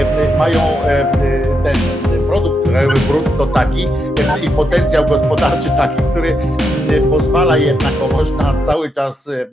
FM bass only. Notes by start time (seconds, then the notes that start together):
0.23 F1
0.53 F1
0.83 F1
1.13 F1
1.44 F1
1.59 F1
1.74 F1
2.04 F1
2.20 F1
2.35 F1
2.65 F2
2.95 F1
3.26 G#1
3.56 C2
3.86 C2
4.17 C2
4.47 C2
4.77 C2
5.07 C2
5.38 C2
5.68 C2
5.98 C2
6.29 C2
6.44 C2
6.59 C2
6.89 C2
7.04 C2
7.19 C2
7.50 C3
7.80 C2
8.11 D#2
8.41 F1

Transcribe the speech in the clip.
mają ten produkt krajowy brutto taki i potencjał gospodarczy taki, który pozwala jednakowoż na cały czas